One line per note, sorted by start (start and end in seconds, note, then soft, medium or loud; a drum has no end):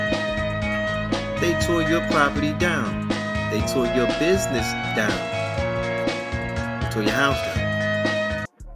0.00 0.22 G#1 loud
0.00 1.60 G#2 medium
0.00 3.55 G#3 medium
0.00 0.36 B3 medium
0.00 3.55 B3 medium
0.00 3.55 D#4 medium
0.00 3.55 B4 medium
0.00 0.62 D#5 loud
0.00 3.55 D#5 medium
0.12 0.62 D#4 medium
0.12 snare loud
0.12 hi-hat pedal medium
0.12 open hi-hat medium
0.37 0.58 G#1 medium
0.37 1.10 B3 medium
0.37 kick medium
0.37 hi-hat pedal medium
0.37 open hi-hat medium
0.61 0.83 G#2 loud
0.61 0.75 C#4 medium
0.61 1.08 D#5 medium
0.61 kick medium
0.61 hi-hat pedal medium
0.61 open hi-hat medium
0.75 1.35 D#4 medium
0.87 1.29 G#1 medium
0.87 2.84 G#3 medium
0.87 hi-hat pedal medium
0.87 open hi-hat medium
1.11 1.85 B3 medium
1.11 1.38 C#5 medium
1.11 snare loud
1.11 hi-hat pedal medium
1.11 open hi-hat medium
1.36 1.58 F#1 medium
1.36 2.11 D#4 medium
1.36 2.36 D#5 loud
1.36 hi-hat pedal medium
1.36 open hi-hat medium
1.61 2.20 G#1 loud
1.61 3.59 G#2 medium
1.61 kick loud
1.61 hi-hat pedal medium
1.61 open hi-hat medium
1.86 2.34 B3 medium
1.86 hi-hat pedal medium
1.86 open hi-hat medium
2.10 2.23 C#4 medium
2.10 snare loud
2.10 hi-hat pedal medium
2.10 open hi-hat medium
2.23 2.60 D#4 medium
2.35 2.62 G#1 medium
2.35 3.09 B3 medium
2.35 kick loud
2.35 hi-hat pedal medium
2.35 open hi-hat medium
2.60 2.81 G#2 medium
2.60 2.73 C#4 medium
2.60 kick medium
2.60 hi-hat pedal medium
2.60 open hi-hat loud
2.73 3.33 D#4 medium
2.85 3.27 G#1 medium
2.85 3.64 G#3 medium
2.85 hi-hat pedal medium
2.85 open hi-hat medium
3.10 3.64 B3 medium
3.10 3.56 D#5 medium
3.10 snare loud
3.10 hi-hat pedal medium
3.10 open hi-hat medium
3.35 3.56 G#1 medium
3.35 3.64 D#4 medium
3.35 kick loud
3.35 hi-hat pedal medium
3.35 open hi-hat medium
3.59 4.18 A#1 loud
3.59 5.56 A#2 medium
3.59 7.52 A#3 medium
3.59 7.52 C#4 medium
3.59 7.52 E4 medium
3.59 7.52 C#5 medium
3.59 4.58 E5 loud
3.59 7.52 E5 medium
3.59 kick loud
3.59 hi-hat pedal medium
3.59 open hi-hat loud
3.84 3.97 G#3 medium
3.84 hi-hat pedal medium
3.84 open hi-hat medium
3.97 4.33 A#3 medium
4.09 4.58 C#4 medium
4.09 snare loud
4.09 hi-hat pedal medium
4.09 open hi-hat medium
4.34 4.55 A#1 medium
4.34 5.07 A#3 medium
4.34 kick medium
4.34 hi-hat pedal medium
4.34 open hi-hat medium
4.57 4.79 A#2 medium
4.57 5.32 C#4 medium
4.57 5.06 F#5 loud
4.57 kick medium
4.57 hi-hat pedal medium
4.57 open hi-hat loud
4.83 5.25 A#1 medium
4.83 6.80 E3 medium
4.83 hi-hat pedal medium
4.83 open hi-hat medium
5.07 5.81 A#3 medium
5.07 5.53 E5 loud
5.07 snare loud
5.07 hi-hat pedal medium
5.07 open hi-hat medium
5.33 5.54 G#1 loud
5.33 6.06 C#4 medium
5.33 hi-hat pedal medium
5.33 open hi-hat medium
5.57 6.17 A#1 loud
5.57 7.56 A#2 medium
5.57 6.53 C#5 medium
5.57 kick loud
5.57 hi-hat pedal medium
5.57 open hi-hat medium
5.83 6.31 A#3 medium
5.83 hi-hat pedal medium
5.83 open hi-hat medium
6.07 6.55 C#4 medium
6.07 snare loud
6.07 hi-hat pedal medium
6.07 open hi-hat medium
6.32 6.53 A#1 medium
6.32 7.05 A#3 medium
6.32 kick loud
6.32 hi-hat pedal medium
6.32 open hi-hat medium
6.56 6.78 A#2 medium
6.56 7.31 C#4 medium
6.56 kick medium
6.56 hi-hat pedal medium
6.56 open hi-hat medium
6.81 7.31 A#1 medium
6.81 7.61 E3 medium
6.81 kick medium
6.81 hi-hat pedal medium
6.81 open hi-hat medium
7.06 7.61 A#3 medium
7.06 7.53 E5 loud
7.06 snare loud
7.06 hi-hat pedal medium
7.06 open hi-hat medium
7.31 7.52 F#1 medium
7.31 7.43 B3 medium
7.31 kick loud
7.31 hi-hat pedal medium
7.31 open hi-hat medium
7.43 7.61 C#4 medium
7.55 8.15 G#1 loud
7.55 8.45 G#2 medium
7.55 8.45 G#3 medium
7.55 8.45 B3 medium
7.55 8.45 D#4 medium
7.55 8.45 B4 medium
7.55 8.45 D#5 loud
7.55 8.45 D#5 medium
7.55 kick loud
7.55 hi-hat pedal medium
7.55 open hi-hat medium
7.80 8.28 B3 medium
7.80 hi-hat pedal medium
7.80 open hi-hat medium
8.05 8.45 D#4 medium
8.05 snare loud
8.05 hi-hat pedal medium
8.05 open hi-hat medium
8.30 8.45 G#1 medium
8.30 8.45 B3 medium
8.30 kick medium
8.30 hi-hat pedal medium
8.30 open hi-hat medium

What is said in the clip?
They tore your property down. They tore your business down. They tore your house down.